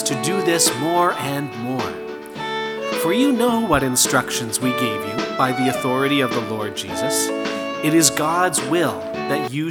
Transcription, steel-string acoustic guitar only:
0.09 D3 A3 D4 F#4 A4
0.66 A3 D4 F#4 A4
0.95 D4 F#4 A4
1.79 A3 D4 F#4 A4
2.07 D4 F#4 A4
2.35 D3 A3 D4 F#4 A4
2.92 A3 D4 F#4 A4
3.20 D4 F#4 A4
4.04 A3 D4 F#4 A4
4.33 D4 F#4 A4
4.62 D3 A3 D4 F#4 A4
5.18 A3 D4 F#4 A4
5.46 D4 F#4 A4
6.31 A3 D4 F#4 A4
6.59 D4 F#4 A4
6.88 A2 E3 A3 C#4 E4 A4
7.44 A3 C#4 E4 A4
7.73 A3 C#4 E4 A4
8.58 A3 C#4 E4 A4
8.85 A3 C#4 E4 A4
9.13 D3 A3 D4 F#4 A4

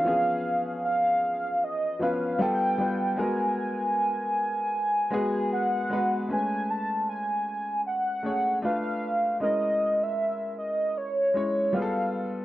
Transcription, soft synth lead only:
Already playing: F5
0.85 F5
1.64 D#5
2.03 F5
2.41 G5
3.19 G#5
5.53 F#5
6.32 G#5
6.70 A5
7.09 G#5
7.87 F#5
8.65 F5
9.41 D#5
10.03 E5
10.58 D#5
10.98 C#5
11.75 F5

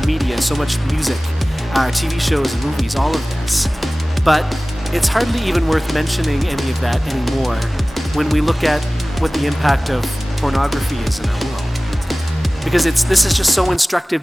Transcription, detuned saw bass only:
0.03 G#1
0.21 A#1
1.07 D#2
1.59 A#1
2.19 A1
2.45 D#2
2.79 G#1
2.96 A#1
3.83 D#2
4.34 G#1
5.18 G1
5.42 F#1
5.55 G#1
5.72 A#1
6.59 D#2
7.10 A#1
7.96 D#2
8.31 G#1
8.48 A#1
9.34 D#2
9.86 G#1
10.21 G#1
10.55 G#1
11.07 G#1
11.24 A#1
12.10 D#2
12.62 A#1
13.48 D#2

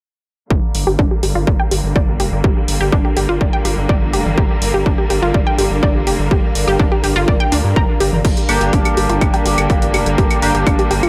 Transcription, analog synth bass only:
0.50 G1
0.75 G1
0.87 G1
0.99 G1
1.23 G1
1.35 G1
1.47 G1
1.71 G1
1.84 G1
1.96 G1
2.20 F1
2.32 G1
2.44 G1
2.68 G1
2.81 G1
2.92 G1
3.17 G1
3.29 G1
3.41 G1
3.65 G1
3.77 G1
3.89 G1
4.13 F1
4.26 G1
4.38 G1
4.62 G1
4.74 G1
4.86 G1
5.10 G1
5.23 G1
5.34 G1
5.59 G1
5.71 G1
5.83 G1
6.07 F1
6.19 G1
6.31 G1
6.55 G1
6.68 G1
6.79 G1
7.04 G1
7.16 G1
7.28 G1
7.52 D2
7.64 G2
7.76 G1
8.00 G1
8.13 G1
8.25 G1
8.49 G1
8.61 G1
8.73 G1
8.97 G1
9.10 G1
9.21 G1
9.46 G1
9.58 G1
9.70 G1
9.94 F1
10.06 G1
10.18 G1
10.42 G1
10.55 G1
10.67 G1
10.91 G1
11.03 G1

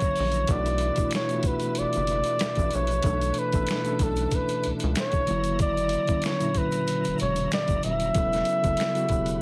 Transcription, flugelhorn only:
Already playing: C#5
0.52 D5
1.15 C#5
1.47 B4
1.79 D5
2.74 C#5
3.39 B4
4.03 A4
4.35 B4
5.00 C#5
5.62 D5
6.26 C#5
6.58 B4
7.21 C#5
7.53 D5
7.85 E5

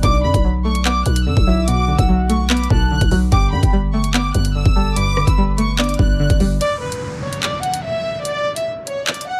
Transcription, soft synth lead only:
0.03 D5
1.47 E5
1.68 F#5
2.50 B5
2.71 A5
3.32 G5
4.76 A5
4.96 B5
5.79 D5

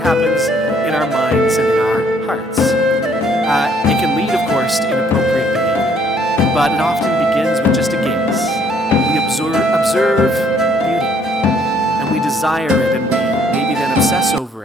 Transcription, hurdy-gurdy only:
Already playing: A2 E3
2.58 A2 E3
7.64 A2 E3
12.68 A2 E3

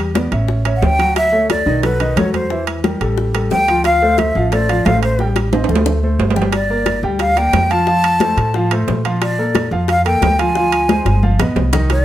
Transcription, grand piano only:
0.15 B3 B4 D5
0.32 C#4 C#5 E5
0.65 C#4 C#5 E5
0.99 F#3 F#4 F#5
1.32 A3 A4 C#5
1.66 D#3 D#4 D#5
1.83 F#3 F#4 A4
2.00 D#3 D#4 D#5
2.17 F#3 F#4 A4
2.50 E3 E4 E5
2.84 G3 G4 A#4
3.01 G3 G4 A4
3.35 G3 G4 A4
3.68 F3 F4 F5
4.02 A3 A4 C5
4.35 F3 F4 F5
4.52 A3 A4 C5
4.69 F3 F4 F5
4.86 A3 A4 C5
5.20 G3 G4 G5
5.53 C4 C5 D#5
5.70 A3 A4 C5
6.03 A3 A4 C5
6.36 G3 G4 G5
6.70 A#3 A#4 D5
7.03 G3 G4 G5
7.37 A#3 A#4 D5
7.71 F3 F4 F5
7.87 F3 F4 F5
8.21 A3 A4 C5
8.55 F3 F4 F5
8.71 A3 A4 C5
9.05 F3 F4 F5
9.39 A#3 A4 A#4
9.72 F3 F4 F5
10.05 A#3 A4 A#4
10.39 F3 F4 F5
10.56 F3 F4 F5
10.90 G#3 G#4 C5
11.23 F3 F4 F5
11.40 B3 B4 D#5
11.73 D#3 D#4 D#5

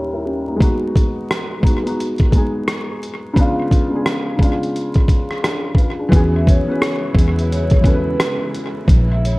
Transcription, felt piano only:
Already playing: D#2 G3 A#3 C#4 E4 G4 C#5
0.13 E4 A#4
0.25 C#4 G4
0.47 A#3 D#4
0.56 G#3 B3
0.60 D#4 F#4
1.60 G#3 B3
1.64 D#4 F#4
1.82 G#3 B3
1.86 D#4 F#4
2.31 G#3 B3
2.35 D#4 G#4
3.34 C#3 G#3 B3
3.39 D4 F4
3.89 C#3 G#3 B3
3.94 D4 G#4
4.36 C#3 G#3 B3
4.41 D4 F4
5.43 D4 G#4
5.77 F4 B4
5.99 D4 G#4
6.09 E3 B3 C#4
6.14 F#4 G#4
6.64 E3 B3 C#4
6.70 F#4 B4
7.80 E3 B3 C#4
7.85 F#4 A4
7.94 B4

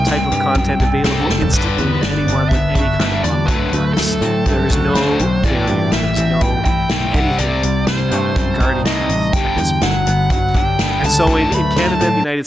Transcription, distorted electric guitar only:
0.08 C3 G3
0.32 C3 G3
0.56 C3 G3
0.82 C3 G3
1.06 C3 G3 C4
1.31 C3 G3
1.55 G2 D3 G3
1.79 G2 D3
2.04 G2 D3
2.29 G2 D3
2.53 G2 D3
2.77 G2 D3
3.01 G2 D3 G3
3.25 G2 D3
3.48 D3 F#3 A3
3.74 D3 F#3
3.97 D3 F#3
4.23 D3 F#3
4.48 D3 F#3
4.72 D3 F#3
4.97 D3 F#3 A3
5.20 D3 F#3
5.45 A2 E3 A3
5.69 A2 E3
5.93 A2 E3
6.17 A2 E3
6.42 A2 E3
6.67 A2 E3
6.91 A2 E3 A3
7.15 C3 G3 C4
7.39 C3 G3 C4
7.63 C3 G3
7.88 C3 G3
8.13 C3 G3
8.37 C3 G3
8.63 C3 G3
8.87 C3 G3 C4
9.11 C3 G3
9.36 G2 D3 G3
9.60 G2 D3
9.83 G2 D3
10.07 G2 D3
10.33 G2 D3
10.57 G2 D3
10.81 G2 D3 G3
11.05 G2 D3
11.28 D3 F#3 A3
11.52 D3 F#3
11.78 D3 F#3
12.01 D3 F#3

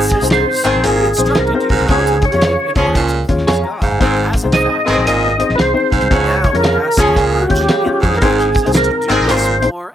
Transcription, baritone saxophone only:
0.83 A#2
1.70 G#2
1.90 G#2
2.96 A#2
3.82 G#2
4.01 G#2
5.06 A#2
5.92 G#2
6.10 G#2
7.16 A#2
8.01 G#2
8.21 G#2
9.28 A#2

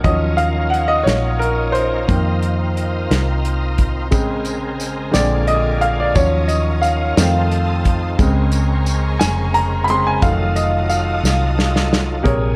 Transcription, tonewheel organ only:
0.03 C#4 D#4 F4 A#4
2.07 C4 A#4
4.13 C#3 G#3 C4 A#4
5.15 D3 A#3 F4 G#4
6.17 C#4 D#4 A#4
7.20 C4 A4
8.20 C#3 G#3 A#4
10.23 F#3 D#4 F4 A4
12.27 C3 G#3 A#3 G#4

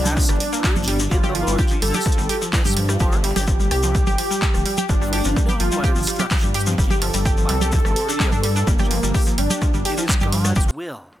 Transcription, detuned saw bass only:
Already playing: C2
0.29 G1
0.76 G1
1.11 G1
1.47 G1
1.82 G1
2.18 G1
2.65 G2
3.00 G1
3.36 G1
3.71 C2
4.07 G1
4.54 D1
4.89 G1
5.25 G1
5.60 G1
5.96 G1
6.43 G2
6.78 G1
7.14 G1
7.49 C2
7.85 G1
8.32 G2
8.67 G1
9.03 G1
9.38 G1
9.74 G1
10.21 G2
10.56 G1

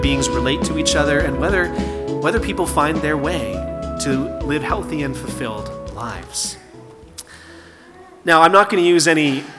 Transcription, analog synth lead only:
0.04 B4
0.62 C#5
1.20 B4
1.49 G#4
2.07 A4
2.36 B4
2.95 C#5
3.53 E5
4.40 A4
4.69 B4
5.28 C#5
5.86 B4
6.15 G#4
6.57 F#4
6.74 A4
7.03 B4
8.19 G#4

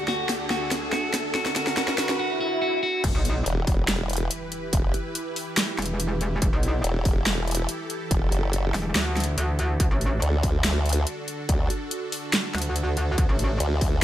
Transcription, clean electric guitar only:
0.08 F#4
0.50 F#4
0.93 F#4
1.35 F#4
1.56 F#4
1.77 F#4
1.98 F#4
2.19 F#4
2.41 F#4
2.62 F#4
2.83 F#4

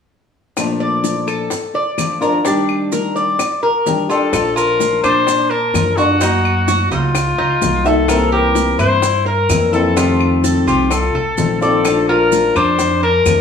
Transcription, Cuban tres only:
0.80 D5
1.28 A4
1.75 D5
2.22 A#4
2.45 D4
2.92 A#4
3.16 D5
3.63 A#4
4.10 F4
4.33 A4
4.56 F4
5.04 D4
5.51 A5
5.97 F#4
6.21 D#4
6.68 F#4
6.92 D#4
7.38 D#4
7.86 E5
8.09 A#4
8.32 G4
8.79 E4
9.26 A#4
9.73 A4
9.97 F4
10.44 A4
10.67 F4
11.15 A4
11.62 D5
11.86 A4
12.09 F4
12.56 D4
13.03 A5

